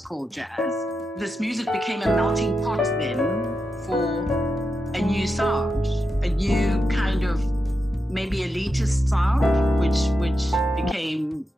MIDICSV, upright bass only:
0, 0, Header, 1, 2, 480
1, 0, Start_track
1, 0, Key_signature, 3, "major"
1, 0, Tempo, 1109057
1, 889, Time_signature, 4, 2, 24, 8
1, 2331, Tempo, 1096892
1, 4754, End_track
2, 0, Start_track
2, 0, Title_t, "Upright bass"
2, 0, Program_c, 0, 32
2, 889, Note_on_c, 0, 33, 60
2, 1835, Note_off_c, 0, 33, 0
2, 1846, Note_on_c, 0, 28, 66
2, 2470, Note_off_c, 0, 28, 0
2, 2489, Note_on_c, 0, 32, 46
2, 2639, Note_off_c, 0, 32, 0
2, 2652, Note_on_c, 0, 30, 52
2, 2800, Note_off_c, 0, 30, 0
2, 2803, Note_on_c, 0, 31, 60
2, 3428, Note_off_c, 0, 31, 0
2, 3444, Note_on_c, 0, 34, 43
2, 3596, Note_off_c, 0, 34, 0
2, 3606, Note_on_c, 0, 35, 48
2, 3757, Note_off_c, 0, 35, 0
2, 3767, Note_on_c, 0, 36, 74
2, 4712, Note_off_c, 0, 36, 0
2, 4732, Note_on_c, 0, 41, 66
2, 4754, Note_off_c, 0, 41, 0
2, 4754, End_track
0, 0, End_of_file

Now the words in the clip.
called jazz. This music became a melting pot then for a new sound, a new kind of maybe elitist sound, which which became